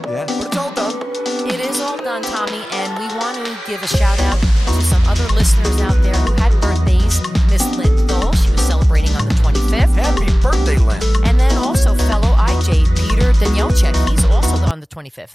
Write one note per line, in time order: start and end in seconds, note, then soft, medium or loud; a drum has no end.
0.00 3.42 D4 medium
0.00 3.42 G4 medium
0.00 3.42 A4 medium
0.00 3.42 B4 medium
0.00 0.23 D5 loud
0.00 1.97 D5 medium
0.00 kick loud
0.00 riser medium
0.28 0.39 B3 medium
0.28 0.40 C4 medium
0.28 0.40 D4 medium
0.28 0.40 G4 loud
0.28 open hi-hat loud
0.41 0.59 D5 medium
0.41 closed hi-hat medium
0.52 kick loud
0.52 snare loud
0.77 0.88 B3 loud
0.77 0.88 C4 medium
0.77 0.88 D4 loud
0.77 0.88 G4 loud
0.77 1.90 B4 loud
0.77 open hi-hat loud
0.90 closed hi-hat medium
1.01 kick loud
1.15 closed hi-hat medium
1.26 1.60 B3 medium
1.26 1.60 C4 medium
1.26 1.60 D4 medium
1.26 1.60 G4 loud
1.26 open hi-hat loud
1.39 closed hi-hat medium
1.50 kick loud
1.50 snare loud
1.63 1.79 B3 medium
1.63 1.79 C4 medium
1.63 1.80 D4 medium
1.63 1.80 G4 medium
1.63 closed hi-hat medium
1.74 open hi-hat loud
1.88 closed hi-hat medium
1.99 2.18 C5 loud
1.99 3.44 E5 medium
1.99 kick loud
2.23 2.35 B3 medium
2.23 2.35 C4 medium
2.23 2.35 D4 medium
2.23 2.35 G4 loud
2.23 open hi-hat loud
2.36 2.54 B4 loud
2.36 closed hi-hat medium
2.47 kick loud
2.47 snare loud
2.72 2.83 B3 loud
2.72 2.83 C4 medium
2.72 2.83 D4 medium
2.72 2.84 G4 loud
2.72 3.45 A4 loud
2.72 open hi-hat loud
2.85 closed hi-hat medium
2.96 kick loud
2.96 swell medium
3.09 snare soft
3.09 closed hi-hat medium
3.21 3.45 B3 medium
3.21 3.45 C4 medium
3.21 3.45 D4 medium
3.21 3.45 G4 loud
3.21 open hi-hat loud
3.34 closed hi-hat medium
3.45 snare loud
3.83 snare medium
3.94 4.04 C#2 loud
3.94 7.80 E3 medium
3.94 7.80 F#3 medium
3.94 7.80 B4 medium
3.94 4.13 C#5 medium
3.94 7.80 D#5 medium
3.94 kick loud
3.94 crash loud
3.94 downlifter medium
3.94 shekere soft
4.08 shekere soft
4.18 4.28 C#2 loud
4.18 4.30 B3 medium
4.18 4.30 D#4 medium
4.18 4.30 E4 medium
4.18 4.30 F#4 loud
4.18 4.38 C#5 loud
4.18 open hi-hat loud
4.18 shekere medium
4.31 4.69 G#1 medium
4.31 snare soft
4.31 closed hi-hat medium
4.31 high woodblock medium
4.31 shekere soft
4.42 kick loud
4.42 snare loud
4.42 shekere soft
4.56 shekere soft
4.67 5.24 E2 loud
4.67 4.78 B3 loud
4.67 4.79 D#4 medium
4.67 4.79 E4 loud
4.67 4.79 F#4 loud
4.67 open hi-hat loud
4.67 shekere medium
4.80 closed hi-hat medium
4.80 shekere soft
4.92 kick loud
4.92 shekere soft
5.04 closed hi-hat medium
5.04 shekere soft
5.16 open hi-hat loud
5.16 shekere loud
5.29 5.60 G#1 loud
5.29 closed hi-hat medium
5.29 high woodblock medium
5.29 shekere soft
5.40 kick loud
5.40 snare loud
5.40 shekere soft
5.54 closed hi-hat medium
5.54 shekere soft
5.65 5.83 C#2 medium
5.65 6.11 B3 medium
5.65 6.11 D#4 medium
5.65 6.11 E4 medium
5.65 6.11 F#4 loud
5.65 5.73 G#4 medium
5.65 open hi-hat loud
5.65 shekere loud
5.78 5.85 G#4 medium
5.78 closed hi-hat medium
5.78 shekere soft
5.89 5.99 C#2 loud
5.89 6.58 B4 loud
5.89 kick loud
5.89 shekere medium
6.03 shekere soft
6.13 6.23 C#2 loud
6.13 6.25 B3 medium
6.13 6.25 D#4 medium
6.13 6.25 E4 medium
6.13 6.25 F#4 loud
6.13 open hi-hat loud
6.13 shekere loud
6.27 6.64 G#1 medium
6.27 closed hi-hat medium
6.27 high woodblock medium
6.27 shekere soft
6.38 kick loud
6.38 snare loud
6.38 shekere medium
6.51 shekere soft
6.62 7.19 E2 loud
6.62 6.74 B3 loud
6.62 6.74 D#4 loud
6.62 6.74 E4 medium
6.62 6.74 F#4 loud
6.62 open hi-hat loud
6.62 shekere medium
6.75 closed hi-hat medium
6.75 shekere soft
6.87 kick loud
6.87 shekere medium
7.00 snare soft
7.00 closed hi-hat medium
7.00 shekere soft
7.11 open hi-hat loud
7.11 shekere loud
7.24 closed hi-hat medium
7.24 high woodblock medium
7.24 shekere soft
7.35 kick loud
7.35 snare loud
7.35 shekere medium
7.49 closed hi-hat medium
7.49 shekere soft
7.59 8.06 B3 medium
7.59 8.06 C4 medium
7.59 8.06 D4 medium
7.59 8.06 G4 loud
7.59 open hi-hat loud
7.59 shekere medium
7.73 closed hi-hat medium
7.73 shekere soft
7.84 7.94 A1 loud
7.84 11.71 G3 medium
7.84 11.71 A3 medium
7.84 9.78 D4 medium
7.84 8.03 A4 medium
7.84 14.71 B4 medium
7.84 kick loud
7.84 shekere medium
7.97 shekere soft
8.08 8.19 A1 loud
8.08 8.20 B3 medium
8.08 8.20 C4 medium
8.08 8.20 D4 medium
8.08 8.20 G4 loud
8.08 8.28 A4 medium
8.08 open hi-hat loud
8.08 shekere loud
8.22 8.59 E1 medium
8.22 snare soft
8.22 closed hi-hat medium
8.22 high woodblock medium
8.22 shekere soft
8.33 kick loud
8.33 snare loud
8.33 shekere medium
8.46 shekere soft
8.57 9.14 C2 medium
8.57 8.69 B3 loud
8.57 8.69 C4 medium
8.57 8.69 D4 medium
8.57 8.69 G4 loud
8.57 open hi-hat loud
8.57 shekere medium
8.71 closed hi-hat medium
8.71 shekere soft
8.81 kick loud
8.81 shekere medium
8.95 closed hi-hat soft
8.95 shekere soft
9.06 open hi-hat loud
9.06 shekere medium
9.19 9.50 A2 loud
9.19 closed hi-hat medium
9.19 high woodblock medium
9.19 shekere soft
9.30 kick loud
9.30 snare loud
9.30 shekere medium
9.44 closed hi-hat medium
9.44 shekere soft
9.55 9.74 A1 medium
9.55 10.01 B3 medium
9.55 10.01 C4 medium
9.55 10.01 D4 medium
9.55 9.74 G4 medium
9.55 10.01 G4 loud
9.55 open hi-hat loud
9.55 shekere medium
9.68 closed hi-hat medium
9.68 shekere soft
9.79 9.89 A1 loud
9.79 14.71 E3 medium
9.79 kick loud
9.79 shekere medium
9.93 shekere soft
10.04 10.14 A1 loud
10.04 10.15 B3 medium
10.04 10.15 C4 medium
10.04 10.15 D4 medium
10.04 10.15 G4 loud
10.04 open hi-hat loud
10.04 shekere medium
10.17 10.54 E1 medium
10.17 10.35 G4 loud
10.17 closed hi-hat medium
10.17 high woodblock medium
10.17 shekere soft
10.28 kick loud
10.28 snare loud
10.28 shekere medium
10.41 closed hi-hat soft
10.41 shekere soft
10.52 10.76 C2 medium
10.52 10.64 B3 loud
10.52 10.64 C4 medium
10.52 10.64 D4 medium
10.52 10.72 G4 medium
10.52 10.64 G4 loud
10.52 open hi-hat loud
10.52 shekere medium
10.66 closed hi-hat medium
10.66 shekere soft
10.77 10.87 A1 medium
10.77 kick loud
10.77 shekere medium
10.90 10.98 A1 loud
10.90 snare soft
10.90 closed hi-hat soft
10.90 shekere soft
11.01 11.58 A1 medium
11.01 11.50 A4 loud
11.01 open hi-hat loud
11.01 shekere loud
11.14 closed hi-hat medium
11.14 high woodblock medium
11.14 shekere soft
11.25 kick loud
11.25 snare loud
11.25 shekere medium
11.39 closed hi-hat medium
11.39 shekere soft
11.50 11.96 B3 medium
11.50 11.96 D#4 medium
11.50 11.96 E4 medium
11.50 11.96 F#4 loud
11.50 open hi-hat loud
11.50 shekere medium
11.63 closed hi-hat medium
11.63 shekere soft
11.74 11.84 C#2 loud
11.74 14.71 F#3 medium
11.74 11.94 C#5 medium
11.74 14.71 D#5 medium
11.74 kick loud
11.74 shekere medium
11.88 shekere soft
11.99 12.09 C#2 loud
11.99 12.10 B3 medium
11.99 12.10 D#4 medium
11.99 12.10 E4 medium
11.99 12.10 F#4 loud
11.99 12.18 C#5 medium
11.99 open hi-hat loud
11.99 shekere medium
12.12 12.49 G#1 medium
12.12 snare soft
12.12 closed hi-hat medium
12.12 high woodblock medium
12.12 shekere soft
12.23 kick loud
12.23 snare loud
12.23 shekere medium
12.37 shekere soft
12.47 13.04 E2 medium
12.47 12.59 B3 loud
12.47 12.59 D#4 medium
12.47 12.59 E4 medium
12.47 12.59 F#4 loud
12.47 open hi-hat loud
12.47 shekere medium
12.61 closed hi-hat medium
12.61 shekere soft
12.72 kick loud
12.72 shekere medium
12.85 closed hi-hat soft
12.85 shekere soft
12.96 open hi-hat loud
12.96 shekere medium
13.10 13.41 G#1 loud
13.10 closed hi-hat medium
13.10 high woodblock medium
13.10 shekere soft
13.20 kick loud
13.20 snare loud
13.20 shekere medium
13.34 closed hi-hat medium
13.34 shekere soft
13.45 13.64 C#2 medium
13.45 13.91 B3 medium
13.45 13.91 D#4 medium
13.45 13.91 E4 medium
13.45 13.91 F#4 loud
13.45 13.54 G#4 medium
13.45 open hi-hat loud
13.45 shekere medium
13.58 13.66 G#4 medium
13.58 closed hi-hat medium
13.58 shekere soft
13.70 13.79 C#2 loud
13.70 14.38 B4 medium
13.70 kick loud
13.70 shekere medium
13.83 shekere soft
13.94 14.04 C#2 loud
13.94 14.05 B3 medium
13.94 14.05 D#4 medium
13.94 14.05 E4 medium
13.94 14.05 F#4 loud
13.94 open hi-hat loud
13.94 shekere medium
14.07 14.44 G#1 medium
14.07 closed hi-hat medium
14.07 high woodblock medium
14.07 shekere soft
14.18 kick loud
14.18 snare loud
14.18 shekere soft
14.31 shekere soft
14.43 14.71 E2 loud
14.43 14.54 B3 loud
14.43 14.54 D#4 medium
14.43 14.54 E4 loud
14.43 14.54 F#4 loud
14.43 open hi-hat loud
14.43 shekere medium
14.56 closed hi-hat medium
14.56 shekere soft
14.67 kick loud
14.67 shekere medium